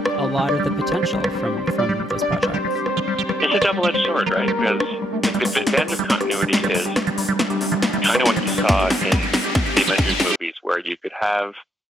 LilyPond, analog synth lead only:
\new Staff \with { instrumentName = "Analog synth lead" } { \time 4/4 \key c \dorian \tempo 4 = 139 d''8 r8 d''16 r8 c''2 r16 | d''8 r8 d''16 r8 c''2 r16 | d''8 r8 c''16 r8 bes'2 r16 | r1 |
r1 | r1 | }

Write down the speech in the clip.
a lot of the potential from from those projects. It's a double-edged sword right? Because like the advantage of continuity is kind of what you saw in the avengers movies where you could have